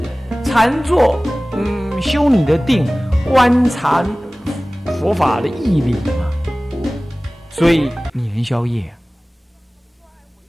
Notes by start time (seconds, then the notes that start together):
0.04 C2, kick, ride
0.31 A#3, ride
0.45 A#1 C4, kick, snare, hi-hat pedal, ride
0.72 D4, ride
0.84 D2 D#4, kick, ride
1.12 G#4, ride
1.24 A#1 C5, kick, snare, hi-hat pedal, ride
1.51 A#3 C4 D4 D#4 G4 A4, ride
1.65 C2 A#4, kick, ride
1.91 C5, ride
2.05 D2 D#5, kick, snare, hi-hat pedal, ride
2.31 D2 E5, snare, ride
2.44 D#2 F5, floor tom
2.58 C2, floor tom
2.71 A#1 D5, floor tom
2.84 G2, snare, hi-hat pedal
2.88 D#5
3.12 C#5, kick, crash
3.25 F2 G#3 C4 D#4 F4 G4 D5, kick
3.52 C5, ride
3.65 C3 A#4, kick, snare, hi-hat pedal, ride
3.91 G#4, snare, ride
4.05 G#2, kick, ride
4.32 ride
4.46 G2, kick, snare, hi-hat pedal, ride
4.73 ride
4.85 F2 G#3 C4 D#4 F4 G4 D#5, kick, ride
5.13 ride
5.25 G2 A#4, kick, snare, hi-hat pedal, ride
5.51 G2, ride
5.65 C2, kick, ride
5.79 snare
5.92 snare, ride
6.05 D2 C5, kick, snare, hi-hat pedal, ride
6.32 ride
6.44 C2 G#4, kick, ride
6.71 G#3 C4 D#4 F4 G4, ride
6.84 G1, kick, snare, hi-hat pedal, ride
7.10 ride
7.24 G#1, kick, ride
7.51 ride
7.58 A#4
7.63 A#1 G#4, kick, snare, hi-hat pedal, ride
7.78 C5
7.86 D#5
7.91 ride
7.97 G5
8.05 C2 F5, kick, ride